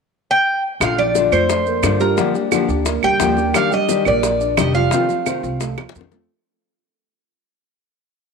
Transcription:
0.31 G5
0.80 A#1 D3 A3 D4 F4 F5, high bongo, claves, maracas
0.98 F3 A3 D4 F4 D5, maracas
1.15 D3 A3 D4 F4, high bongo, maracas
1.32 F2 A3 D4 F4 A4 C5, claves, maracas
1.49 muted nylon-string guitar stroke, high bongo, maracas
1.66 A#3 A#4, maracas
1.83 G2 D3 A3 D4 F4, high bongo, low bongo, claves, maracas
2.00 G3 A3 D4 F4 G4 A#4, maracas
2.17 D3 F3 G3 A#3 D4 G4, high bongo, maracas
2.34 A#3 D4 G4, high bongo, maracas
2.51 D3 F3 A#3 D4 G4 D5, high bongo, claves, maracas
2.68 D2 A#3 D4 G4, maracas
2.85 A#3 A#4, muted nylon-string guitar stroke, high bongo, maracas
3.03 D2 G3 G4 G5, high bongo, claves, maracas
3.20 D#2 D3 F3 A#3 D4 G4, high bongo, low bongo, maracas
3.37 A#3 D4 G4 A#4, high bongo, maracas
3.53 D#3 G3 D4 G4 F5, high bongo, claves, maracas
3.71 G3 D4 G4 D#5, maracas
3.88 D#3 G3 D4 G4, high bongo, maracas
4.05 A#1 G3 A#3 D4 G4 A#4 D5, claves, maracas
4.22 muted nylon-string guitar stroke, high bongo, maracas
4.40 D4 D5, maracas
4.57 F1 D#3 G3 D4 G4 D#5, high bongo, low bongo, claves, maracas
4.74 F3 G3 D4 F4 G4 F5, maracas
4.91 C3 D#3 F3 A3 C4 F4, high bongo, maracas
5.09 A3 C4 F4, high bongo, maracas
5.26 C3 D#3 A3 C4 F4 C5, high bongo, claves, maracas
5.43 C2 A3 C4 F4, maracas
5.60 A3 A4, muted nylon-string guitar stroke, high bongo, maracas
5.78 D#2 F3 F4, high bongo, claves, maracas
5.89 high bongo
5.95 F2 C3 D#3 A3 C4 F4, maracas
6.01 low bongo
6.12 A3 C4 F4 A4, low bongo, maracas

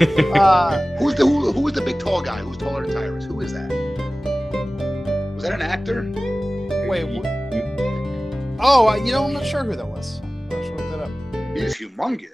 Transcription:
Already playing: C2 C3 G3 D4 G4 A4
0.15 B1 G3 C5
0.42 G1 C4 D5
0.69 F1 F3 D5
1.12 G1
1.24 F1 A3
1.50 G1 D4
1.78 F1 F3 B4
2.05 F1 A4 B4
2.32 E1 A3
2.60 B1 C4 A4
2.87 C2 C3 G4
3.30 D2
3.42 C2 G3 G4
3.69 D2 D4 B4
3.96 C2 C3 C5
4.23 C2 G4 D5
4.51 B1 G3 C5
4.78 F1 C4 D5
5.05 G1 G2 D5
5.48 A1
5.60 G1 G3
5.87 A1 G4
6.14 G1 G2 B4
6.41 G1 B4
6.69 F1 G3 D5
6.96 B1 D4
7.23 C2 C3 E5
7.52 D5
7.65 D2
7.78 C2 G3 C5
8.05 D2 D4
8.32 C2 C3
8.58 C2 G4
8.86 B1 G3 C5
9.13 G1 C4 D5
9.41 F1 F3 D5
9.83 G1
9.96 F1 A3
10.23 G1 D4
10.50 F1 F3 B4
10.77 F1 A4 B4
11.05 E1 A3
11.32 B1 C4 A4
11.59 C2 C3 G4

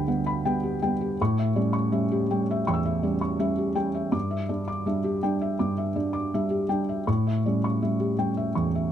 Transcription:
Already playing: D2 G2 G3 B3 G4 F#5 G5 B5
0.07 G3 B3 F#5
0.26 B5
0.45 G3 B3 G5
0.63 G4
0.82 G3 B3 G5
1.01 G4
1.21 A2 C#6
1.39 E5
1.56 G3 C#4 D5
1.73 C#6
1.92 G3 C#4 E5
2.11 G4
2.30 G3 C#4 G5
2.51 E5
2.67 E2 G5 C#6
2.74 E6
2.85 E5
3.03 G3 C#4 D5
3.21 C#6
3.39 G3 C#4 E5
3.58 G4
3.75 G3 C#4 G5
3.95 E5
4.12 G2 D6
4.31 E5
4.49 G3 D4 D5
4.68 D6
4.86 G3 D4 E5
5.04 G4
5.23 G3 D4 G5
5.41 E5
5.59 G2 D6
5.78 E5
5.96 G3 D4 D5
6.13 D6
6.34 G3 D4 E5
6.50 G4
6.69 G3 D4 G5
6.89 E5
7.07 A2 C#6
7.27 E5
7.46 G3 C#4 D5
7.64 C#6
7.82 G3 C#4 E5
8.00 G4
8.19 G3 C#4 G5
8.37 E5
8.55 E2 C#6
8.75 E5

